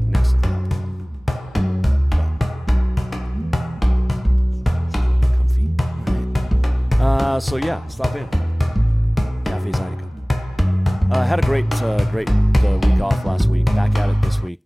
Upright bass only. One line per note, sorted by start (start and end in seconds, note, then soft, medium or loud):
0.15 0.38 B1 medium
0.44 1.15 F#2 medium
1.15 1.50 B1 medium
1.56 1.79 F#2 loud
1.84 2.10 C#2 medium
2.12 2.38 D#2 medium
2.41 2.64 E2 medium
2.67 3.41 B1 medium
3.41 3.75 E2 medium
3.82 4.18 B1 medium
4.25 4.60 B1 medium
4.66 4.90 E2 medium
4.95 5.66 B1 medium
5.66 6.00 E2 medium
6.08 6.43 B1 loud
6.51 6.85 B1 medium
6.92 7.15 A1 medium
7.21 7.92 E2 medium
7.92 8.26 A1 medium
8.33 8.69 E2 medium
8.76 9.10 A1 medium
9.18 9.41 B1 medium
9.46 10.18 F#2 medium
10.18 10.52 B1 medium
10.59 10.94 F#2 loud
11.02 11.36 F#2 medium
11.42 12.12 A1 medium
12.28 12.51 G#1 medium
12.55 12.79 B1 medium
12.83 12.95 B1 loud
12.98 13.22 B2 medium
13.26 13.37 F#2 medium
13.40 13.63 A1 loud
13.67 14.37 G#1 medium